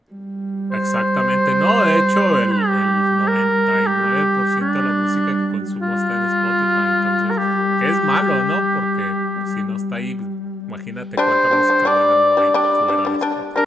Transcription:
0.13 horsehead fiddle G3
0.72 oboe C5
2.52 oboe G4
3.28 oboe A#4
3.87 oboe G4
4.61 oboe D4
5.66 horsehead fiddle G3
5.82 oboe F4
7.30 oboe A#4
7.38 oboe G4
11.17 shamisen G3 D4, oboe C5
11.51 shamisen G3 D4
11.69 shamisen G3 D4
11.85 shamisen G3 D4, oboe D5
12.37 shamisen G3 D4
12.54 shamisen G3 D4, oboe D5
12.88 shamisen G3 D4
13.05 shamisen G3 D4
13.21 shamisen G3 D4
13.56 shamisen G3 D4, oboe A#4

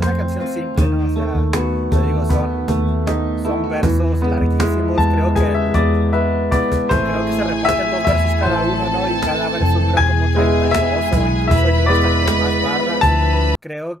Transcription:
Already playing: fingered electric bass F2, clean electric guitar F2 A3 F4, grand piano F3 C4 A4
0.02 clean electric guitar C4, grand piano C5, cajon slap
0.40 grand piano C4, clean electric guitar F4, cajon slap
0.78 fingered electric bass D#2, clean electric guitar D#3, grand piano D#3, cajon bass
1.15 clean electric guitar A3, grand piano A3, cajon slap
1.35 fingered electric bass D#2
1.53 grand piano B3, clean electric guitar F#4, cajon slap
1.73 cajon slap
1.92 fingered electric bass D#2, clean electric guitar A3, grand piano A3, cajon bass
2.29 grand piano B3, clean electric guitar B3, cajon bass, cajon slap
2.68 fingered electric bass D#2, grand piano A3, clean electric guitar A3, cajon bass
2.87 cajon slap
3.06 clean electric guitar B3, grand piano D#4, cajon slap
3.45 grand piano A3, clean electric guitar E4, cajon slap
3.64 clean electric guitar F#4
3.83 clean electric guitar E2, fingered electric bass E2, grand piano E3, cajon bass
4.21 clean electric guitar G#3, grand piano B3, cajon slap
4.41 fingered electric bass E2
4.60 grand piano G#3, clean electric guitar E4, cajon slap
4.80 cajon slap
4.97 fingered electric bass E2, clean electric guitar G#3, grand piano B3 A5, cajon slap
5.36 clean electric guitar B3, grand piano G#4 G#5, cajon bass, cajon slap
5.54 grand piano E5
5.74 fingered electric bass E2, clean electric guitar G#3, grand piano B3 D5, cajon slap
5.94 cajon slap
6.13 clean electric guitar B3, grand piano B4 E5, cajon slap
6.51 grand piano B3 D5, clean electric guitar E4, cajon bass
6.72 cajon bass
6.89 fingered electric bass A1, clean electric guitar A2, grand piano A3 C4 E4 C5, violin section G#4 G#5, cajon bass
7.29 clean electric guitar A3, cajon slap
7.65 grand piano E5, cajon slap
7.69 clean electric guitar C4
7.88 cajon slap
8.05 fingered electric bass E2, clean electric guitar E4, grand piano E5, cajon bass
8.42 fingered electric bass A1, clean electric guitar E3, violin section A4 A5, grand piano C5, cajon slap
8.83 clean electric guitar C4, cajon slap
9.22 clean electric guitar A3, cajon slap
9.60 fingered electric bass F1, clean electric guitar C4, cajon slap
9.97 fingered electric bass E1, clean electric guitar E2, violin section G#4 G#5, grand piano G#5, cajon slap
10.36 grand piano G#3 B3 E4, clean electric guitar G#3, cajon slap
10.71 clean electric guitar B3, grand piano E5, cajon slap
10.94 cajon slap
11.12 fingered electric bass B1, clean electric guitar E4, cajon bass
11.47 fingered electric bass E1, clean electric guitar E3, violin section B4, grand piano E5, cajon bass
11.52 violin section B5
11.86 grand piano G#3 B3 E4 D5, clean electric guitar B3, cajon slap
12.27 clean electric guitar G#3, cajon slap
12.65 clean electric guitar B3, cajon slap
13.01 fingered electric bass D2, clean electric guitar D3, grand piano F3 D4 E4 A5, violin section B4 B5, cajon bass
13.41 clean electric guitar A3, cajon slap

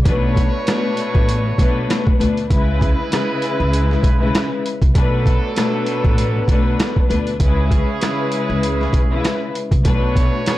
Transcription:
0.04 upright bass B1, string section B2 A3 D4 B4, trumpet section A3 F#4 C#5, kick, closed hi-hat
0.36 kick, closed hi-hat
0.67 string section B2 A3 D4 B4, cross-stick, snare, closed hi-hat
0.97 closed hi-hat
1.15 upright bass A1, kick
1.29 closed hi-hat
1.58 upright bass B1, string section B2 A3 D4 B4, kick, closed hi-hat
1.90 cross-stick, snare, closed hi-hat
2.07 kick
2.18 upright bass D2, string section B2 A3 D4 B4, closed hi-hat
2.37 closed hi-hat
2.50 upright bass C#2, string section C#3 G#3 E4 B4, trumpet section G#3 E4 B4, kick, closed hi-hat
2.81 kick, closed hi-hat
3.11 string section C#3 G#3 E4 B4, cross-stick, snare, closed hi-hat
3.42 closed hi-hat
3.60 upright bass C#2
3.73 closed hi-hat
3.91 snare
4.03 upright bass B1, kick, closed hi-hat
4.20 string section C#3 G#3 E4 B4
4.35 cross-stick, snare, closed hi-hat
4.66 closed hi-hat
4.82 upright bass C2, kick, closed hi-hat
4.95 upright bass B1, string section B2 A3 D4 B4, trumpet section F#3 D4 A4, kick, closed hi-hat
5.26 kick, closed hi-hat
5.56 string section B2 A3 D4 B4, cross-stick, snare, closed hi-hat
5.86 closed hi-hat
6.04 upright bass A1, kick
6.18 closed hi-hat
6.47 upright bass B1, string section B2 A3 D4 B4, kick, closed hi-hat
6.80 cross-stick, snare, closed hi-hat
6.96 kick
7.08 upright bass D2, string section B2 A3 D4 B4, closed hi-hat
7.27 closed hi-hat
7.40 upright bass C#2, string section C#3 G#3 E4 B4, trumpet section C#4 G#4, kick, closed hi-hat
7.71 kick, closed hi-hat
8.01 string section C#3 G#3 E4 B4, cross-stick, snare, closed hi-hat
8.32 closed hi-hat
8.50 upright bass C#2
8.63 closed hi-hat
8.81 snare
8.93 upright bass B1, kick, closed hi-hat
9.10 string section C#3 G#3 E4 B4
9.25 cross-stick, snare, closed hi-hat
9.55 closed hi-hat
9.71 upright bass C2, kick, closed hi-hat
9.84 upright bass B1, string section B2 A3 D4 B4, trumpet section A3 F#4 C#5, kick, closed hi-hat
10.16 kick, closed hi-hat
10.46 string section B2 A3 D4 B4, cross-stick, snare, closed hi-hat

